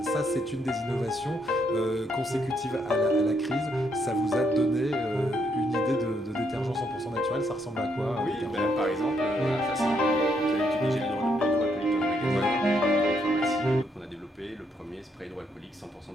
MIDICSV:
0, 0, Header, 1, 6, 480
1, 0, Start_track
1, 0, Tempo, 405405
1, 71, Time_signature, 7, 3, 24, 8
1, 16376, End_track
2, 0, Start_track
2, 0, Title_t, "Grand piano"
2, 0, Program_c, 0, 0
2, 75, Note_on_c, 0, 72, 76
2, 384, Note_off_c, 0, 72, 0
2, 806, Note_on_c, 0, 77, 73
2, 1108, Note_off_c, 0, 77, 0
2, 1280, Note_on_c, 0, 80, 59
2, 1586, Note_off_c, 0, 80, 0
2, 1755, Note_on_c, 0, 72, 81
2, 2065, Note_off_c, 0, 72, 0
2, 2484, Note_on_c, 0, 77, 80
2, 2788, Note_off_c, 0, 77, 0
2, 2964, Note_on_c, 0, 80, 63
2, 3267, Note_off_c, 0, 80, 0
2, 3438, Note_on_c, 0, 74, 87
2, 3746, Note_off_c, 0, 74, 0
2, 4158, Note_on_c, 0, 77, 73
2, 4465, Note_off_c, 0, 77, 0
2, 4641, Note_on_c, 0, 79, 70
2, 4947, Note_off_c, 0, 79, 0
2, 5116, Note_on_c, 0, 74, 77
2, 5425, Note_off_c, 0, 74, 0
2, 5833, Note_on_c, 0, 77, 76
2, 6144, Note_off_c, 0, 77, 0
2, 6311, Note_on_c, 0, 79, 73
2, 6623, Note_off_c, 0, 79, 0
2, 6800, Note_on_c, 0, 72, 82
2, 7106, Note_off_c, 0, 72, 0
2, 7520, Note_on_c, 0, 77, 68
2, 7826, Note_off_c, 0, 77, 0
2, 7994, Note_on_c, 0, 80, 66
2, 8304, Note_off_c, 0, 80, 0
2, 8483, Note_on_c, 0, 72, 77
2, 8787, Note_off_c, 0, 72, 0
2, 9194, Note_on_c, 0, 77, 68
2, 9504, Note_off_c, 0, 77, 0
2, 9669, Note_on_c, 0, 80, 59
2, 9982, Note_off_c, 0, 80, 0
2, 10154, Note_on_c, 0, 72, 81
2, 10464, Note_off_c, 0, 72, 0
2, 10866, Note_on_c, 0, 75, 72
2, 11181, Note_off_c, 0, 75, 0
2, 11350, Note_on_c, 0, 79, 68
2, 11663, Note_off_c, 0, 79, 0
2, 11827, Note_on_c, 0, 72, 85
2, 12142, Note_off_c, 0, 72, 0
2, 12536, Note_on_c, 0, 75, 77
2, 12858, Note_off_c, 0, 75, 0
2, 13040, Note_on_c, 0, 79, 66
2, 13346, Note_off_c, 0, 79, 0
2, 13512, Note_on_c, 0, 74, 90
2, 13823, Note_off_c, 0, 74, 0
2, 14226, Note_on_c, 0, 77, 78
2, 14541, Note_off_c, 0, 77, 0
2, 14708, Note_on_c, 0, 80, 78
2, 15022, Note_off_c, 0, 80, 0
2, 15181, Note_on_c, 0, 74, 86
2, 15500, Note_off_c, 0, 74, 0
2, 15892, Note_on_c, 0, 77, 90
2, 16216, Note_off_c, 0, 77, 0
2, 16376, End_track
3, 0, Start_track
3, 0, Title_t, "Marimba"
3, 0, Program_c, 1, 12
3, 0, Note_on_c, 1, 63, 53
3, 71, Note_on_c, 1, 70, 77
3, 142, Note_off_c, 1, 63, 0
3, 309, Note_on_c, 1, 65, 77
3, 383, Note_off_c, 1, 70, 0
3, 622, Note_off_c, 1, 65, 0
3, 1272, Note_on_c, 1, 68, 63
3, 1514, Note_on_c, 1, 65, 56
3, 1583, Note_off_c, 1, 68, 0
3, 1755, Note_on_c, 1, 70, 78
3, 1824, Note_off_c, 1, 65, 0
3, 1997, Note_on_c, 1, 65, 88
3, 2064, Note_off_c, 1, 70, 0
3, 2305, Note_off_c, 1, 65, 0
3, 2958, Note_on_c, 1, 68, 64
3, 3200, Note_on_c, 1, 65, 70
3, 3266, Note_off_c, 1, 68, 0
3, 3439, Note_on_c, 1, 67, 92
3, 3506, Note_off_c, 1, 65, 0
3, 3675, Note_on_c, 1, 63, 94
3, 3746, Note_off_c, 1, 67, 0
3, 3984, Note_off_c, 1, 63, 0
3, 4635, Note_on_c, 1, 65, 65
3, 4871, Note_on_c, 1, 63, 72
3, 4944, Note_off_c, 1, 65, 0
3, 5110, Note_on_c, 1, 67, 86
3, 5183, Note_off_c, 1, 63, 0
3, 5348, Note_on_c, 1, 63, 91
3, 5423, Note_off_c, 1, 67, 0
3, 5662, Note_off_c, 1, 63, 0
3, 6311, Note_on_c, 1, 65, 70
3, 6550, Note_on_c, 1, 63, 62
3, 6623, Note_off_c, 1, 65, 0
3, 6788, Note_on_c, 1, 70, 78
3, 6863, Note_off_c, 1, 63, 0
3, 7032, Note_on_c, 1, 65, 79
3, 7102, Note_off_c, 1, 70, 0
3, 7343, Note_off_c, 1, 65, 0
3, 7514, Note_on_c, 1, 60, 65
3, 7824, Note_off_c, 1, 60, 0
3, 7991, Note_on_c, 1, 68, 54
3, 8237, Note_on_c, 1, 65, 55
3, 8303, Note_off_c, 1, 68, 0
3, 8471, Note_on_c, 1, 70, 75
3, 8545, Note_off_c, 1, 65, 0
3, 8708, Note_on_c, 1, 65, 78
3, 8783, Note_off_c, 1, 70, 0
3, 9022, Note_off_c, 1, 65, 0
3, 9196, Note_on_c, 1, 60, 61
3, 9505, Note_off_c, 1, 60, 0
3, 9674, Note_on_c, 1, 68, 58
3, 9910, Note_on_c, 1, 65, 55
3, 9984, Note_off_c, 1, 68, 0
3, 10147, Note_on_c, 1, 63, 64
3, 10223, Note_off_c, 1, 65, 0
3, 10388, Note_on_c, 1, 70, 89
3, 10462, Note_off_c, 1, 63, 0
3, 10628, Note_on_c, 1, 63, 72
3, 10702, Note_off_c, 1, 70, 0
3, 10942, Note_off_c, 1, 63, 0
3, 11115, Note_on_c, 1, 60, 62
3, 11349, Note_on_c, 1, 72, 73
3, 11424, Note_off_c, 1, 60, 0
3, 11587, Note_on_c, 1, 67, 63
3, 11662, Note_off_c, 1, 72, 0
3, 11827, Note_on_c, 1, 63, 71
3, 11902, Note_off_c, 1, 67, 0
3, 12066, Note_on_c, 1, 70, 90
3, 12141, Note_off_c, 1, 63, 0
3, 12304, Note_on_c, 1, 63, 80
3, 12381, Note_off_c, 1, 70, 0
3, 12621, Note_off_c, 1, 63, 0
3, 12784, Note_on_c, 1, 60, 70
3, 13030, Note_on_c, 1, 72, 88
3, 13101, Note_off_c, 1, 60, 0
3, 13265, Note_on_c, 1, 67, 65
3, 13343, Note_off_c, 1, 72, 0
3, 13503, Note_on_c, 1, 63, 73
3, 13581, Note_off_c, 1, 67, 0
3, 13748, Note_on_c, 1, 68, 95
3, 13820, Note_off_c, 1, 63, 0
3, 13995, Note_on_c, 1, 63, 81
3, 14062, Note_off_c, 1, 68, 0
3, 14304, Note_off_c, 1, 63, 0
3, 14463, Note_on_c, 1, 60, 67
3, 14699, Note_on_c, 1, 72, 85
3, 14780, Note_off_c, 1, 60, 0
3, 14942, Note_on_c, 1, 65, 67
3, 15019, Note_off_c, 1, 72, 0
3, 15186, Note_on_c, 1, 63, 71
3, 15260, Note_off_c, 1, 65, 0
3, 15420, Note_on_c, 1, 68, 94
3, 15501, Note_off_c, 1, 63, 0
3, 15671, Note_on_c, 1, 63, 80
3, 15739, Note_off_c, 1, 68, 0
3, 15983, Note_off_c, 1, 63, 0
3, 16145, Note_on_c, 1, 60, 67
3, 16376, Note_off_c, 1, 60, 0
3, 16376, End_track
4, 0, Start_track
4, 0, Title_t, "String section"
4, 0, Program_c, 2, 48
4, 10153, Note_on_c, 2, 67, 75
4, 10156, Note_on_c, 2, 62, 75
4, 13225, Note_off_c, 2, 67, 0
4, 13226, Note_off_c, 2, 62, 0
4, 13510, Note_on_c, 2, 65, 84
4, 13513, Note_on_c, 2, 60, 73
4, 16376, Note_off_c, 2, 60, 0
4, 16376, Note_off_c, 2, 65, 0
4, 16376, End_track
5, 0, Start_track
5, 0, Title_t, "Soprano saxophone"
5, 0, Program_c, 3, 64
5, 10160, Note_on_c, 3, 62, 38
5, 10325, Note_off_c, 3, 62, 0
5, 10393, Note_on_c, 3, 62, 50
5, 10560, Note_off_c, 3, 62, 0
5, 10628, Note_on_c, 3, 62, 60
5, 10797, Note_off_c, 3, 62, 0
5, 10872, Note_on_c, 3, 62, 72
5, 11040, Note_off_c, 3, 62, 0
5, 11105, Note_on_c, 3, 62, 69
5, 11275, Note_off_c, 3, 62, 0
5, 11354, Note_on_c, 3, 62, 67
5, 11521, Note_off_c, 3, 62, 0
5, 11586, Note_on_c, 3, 62, 75
5, 11756, Note_off_c, 3, 62, 0
5, 11819, Note_on_c, 3, 62, 77
5, 11991, Note_off_c, 3, 62, 0
5, 12057, Note_on_c, 3, 62, 83
5, 12230, Note_off_c, 3, 62, 0
5, 12294, Note_on_c, 3, 62, 68
5, 12468, Note_off_c, 3, 62, 0
5, 12540, Note_on_c, 3, 62, 65
5, 12712, Note_off_c, 3, 62, 0
5, 12789, Note_on_c, 3, 62, 45
5, 12958, Note_off_c, 3, 62, 0
5, 13020, Note_on_c, 3, 62, 38
5, 13192, Note_off_c, 3, 62, 0
5, 13506, Note_on_c, 3, 60, 37
5, 13676, Note_off_c, 3, 60, 0
5, 13745, Note_on_c, 3, 60, 51
5, 13915, Note_off_c, 3, 60, 0
5, 13991, Note_on_c, 3, 60, 63
5, 14159, Note_off_c, 3, 60, 0
5, 14232, Note_on_c, 3, 60, 65
5, 14400, Note_off_c, 3, 60, 0
5, 14463, Note_on_c, 3, 60, 74
5, 14634, Note_off_c, 3, 60, 0
5, 14698, Note_on_c, 3, 60, 78
5, 14871, Note_off_c, 3, 60, 0
5, 14951, Note_on_c, 3, 60, 83
5, 15119, Note_off_c, 3, 60, 0
5, 15177, Note_on_c, 3, 60, 78
5, 15350, Note_off_c, 3, 60, 0
5, 15422, Note_on_c, 3, 60, 87
5, 15593, Note_off_c, 3, 60, 0
5, 15660, Note_on_c, 3, 60, 68
5, 15832, Note_off_c, 3, 60, 0
5, 15890, Note_on_c, 3, 60, 67
5, 16065, Note_off_c, 3, 60, 0
5, 16141, Note_on_c, 3, 60, 49
5, 16312, Note_off_c, 3, 60, 0
5, 16376, End_track
6, 0, Start_track
6, 0, Title_t, "Bass clarinet"
6, 0, Program_c, 4, 71
6, 1039, Note_on_c, 4, 48, 62
6, 1216, Note_off_c, 4, 48, 0
6, 2716, Note_on_c, 4, 48, 65
6, 2894, Note_off_c, 4, 48, 0
6, 4397, Note_on_c, 4, 48, 70
6, 4575, Note_off_c, 4, 48, 0
6, 6080, Note_on_c, 4, 48, 72
6, 6257, Note_off_c, 4, 48, 0
6, 7757, Note_on_c, 4, 48, 59
6, 7935, Note_off_c, 4, 48, 0
6, 9433, Note_on_c, 4, 48, 59
6, 9613, Note_off_c, 4, 48, 0
6, 11111, Note_on_c, 4, 48, 74
6, 11291, Note_off_c, 4, 48, 0
6, 11589, Note_on_c, 4, 58, 80
6, 11770, Note_off_c, 4, 58, 0
6, 12791, Note_on_c, 4, 48, 71
6, 12971, Note_off_c, 4, 48, 0
6, 13282, Note_on_c, 4, 58, 75
6, 13458, Note_off_c, 4, 58, 0
6, 14467, Note_on_c, 4, 48, 69
6, 14648, Note_off_c, 4, 48, 0
6, 14949, Note_on_c, 4, 56, 91
6, 15130, Note_off_c, 4, 56, 0
6, 16143, Note_on_c, 4, 48, 88
6, 16326, Note_off_c, 4, 48, 0
6, 16376, End_track
0, 0, End_of_file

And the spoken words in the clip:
Ça, c'est une des innovations euh, consécutives à la, à la crise. Ça vous a donné euh, une idée de, de détergent 100% naturel. Ça ressemble à quoi Oui, ben, par exemple, euh, voilà, ça c'est un. Vous avez l'habitude des gels hydro- hydroalcooliques dans les magasins, Ouais. qu'on trouve dans les pharmacies, et donc on a développé le premier spray hydroalcoolique 100%